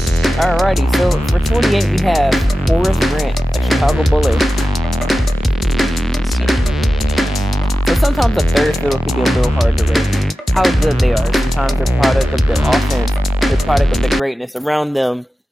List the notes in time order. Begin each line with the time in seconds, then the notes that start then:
Already playing: E1
0.07 kick, closed hi-hat, cabasa
0.16 cabasa
0.24 snare, closed hi-hat
0.33 closed hi-hat
0.42 closed hi-hat, cabasa
0.59 cross-stick, closed hi-hat
0.77 B1, closed hi-hat, cabasa
0.94 snare, closed hi-hat
1.02 kick
1.11 D2, cross-stick, closed hi-hat, cabasa
1.29 kick, closed hi-hat
1.46 kick, closed hi-hat, cabasa
1.55 cabasa
1.63 G1, snare, closed hi-hat
1.72 closed hi-hat
1.81 open hi-hat, cabasa
1.98 G1, closed hi-hat
2.07 cross-stick
2.15 F#1, closed hi-hat, cabasa
2.33 snare, closed hi-hat
2.41 kick
2.50 cross-stick, closed hi-hat, cabasa
2.67 E1, kick, closed hi-hat
2.85 kick, closed hi-hat, cabasa
2.93 cabasa
3.02 snare, closed hi-hat
3.11 closed hi-hat
3.19 closed hi-hat, cabasa
3.37 cross-stick, closed hi-hat
3.54 B1, closed hi-hat, cabasa
3.71 snare, closed hi-hat
3.80 kick
3.89 D2, cross-stick, closed hi-hat, cabasa
4.06 kick, closed hi-hat
4.23 kick, closed hi-hat, cabasa
4.32 cabasa
4.41 G1, snare, closed hi-hat
4.49 closed hi-hat, cabasa
4.58 snare, open hi-hat, cabasa
4.75 E1, closed hi-hat
4.84 cross-stick
4.93 closed hi-hat, cabasa
5.01 cross-stick, cabasa
5.10 snare, closed hi-hat
5.19 kick
5.23 D#1
5.27 cross-stick, closed hi-hat, cabasa
5.45 E1, kick, closed hi-hat
5.62 kick, closed hi-hat, cabasa
5.71 cabasa
5.79 snare, closed hi-hat
5.88 closed hi-hat
5.97 closed hi-hat, cabasa
6.14 cross-stick, closed hi-hat
6.31 B1, closed hi-hat, cabasa
6.49 snare, closed hi-hat
6.57 kick
6.66 D2, cross-stick, closed hi-hat, cabasa
6.83 kick, closed hi-hat
7.01 kick, closed hi-hat, cabasa
7.09 cabasa
7.18 G1, snare, closed hi-hat
7.27 closed hi-hat
7.35 open hi-hat, cabasa
7.53 G1, closed hi-hat
7.61 cross-stick
7.70 F#1, closed hi-hat, cabasa
7.87 snare, closed hi-hat
7.96 kick
8.05 cross-stick, closed hi-hat, cabasa
8.22 E1, kick, closed hi-hat
8.39 kick, closed hi-hat, cabasa
8.48 cabasa
8.57 snare, closed hi-hat
8.66 closed hi-hat
8.74 closed hi-hat, cabasa
8.92 cross-stick, closed hi-hat
9.09 B1, closed hi-hat, cabasa
9.26 snare, closed hi-hat
9.35 kick
9.43 D2, cross-stick, closed hi-hat, cabasa
9.61 kick, closed hi-hat
9.78 kick, closed hi-hat, cabasa
9.87 cabasa
9.96 G1, snare, closed hi-hat
10.04 closed hi-hat, cabasa
10.13 snare, open hi-hat, cabasa
10.22 closed hi-hat
10.30 closed hi-hat
10.39 cross-stick
10.48 B1, kick, closed hi-hat, cabasa
10.56 cross-stick, cabasa
10.65 snare, closed hi-hat
10.74 kick
10.82 cross-stick, closed hi-hat, cabasa
10.91 closed hi-hat
11.00 E1, kick, closed hi-hat
11.17 kick, closed hi-hat, cabasa
11.26 cabasa
11.34 snare, closed hi-hat
11.43 closed hi-hat
11.52 closed hi-hat, cabasa
11.69 cross-stick, closed hi-hat
11.86 B1, closed hi-hat, cabasa
12.04 snare, closed hi-hat
12.12 kick
12.21 D2, cross-stick, closed hi-hat, cabasa
12.38 kick, closed hi-hat
12.56 kick, closed hi-hat, cabasa
12.64 cabasa
12.73 G1, snare, closed hi-hat
12.82 closed hi-hat
12.90 open hi-hat, cabasa
13.08 G1, closed hi-hat
13.16 cross-stick
13.25 F#1, closed hi-hat, cabasa
13.42 snare, closed hi-hat
13.51 kick
13.60 cross-stick, closed hi-hat, cabasa
13.77 E1, kick, closed hi-hat
13.94 kick, closed hi-hat, cabasa
14.03 cabasa
14.12 snare, closed hi-hat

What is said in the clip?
alrighty so for 28 we have horace grant a chicago buller yes, sir. So sometimes a third fiddle can be a little hard to rate how good they are. Sometimes they're product of the offense, they're product of the greatness around them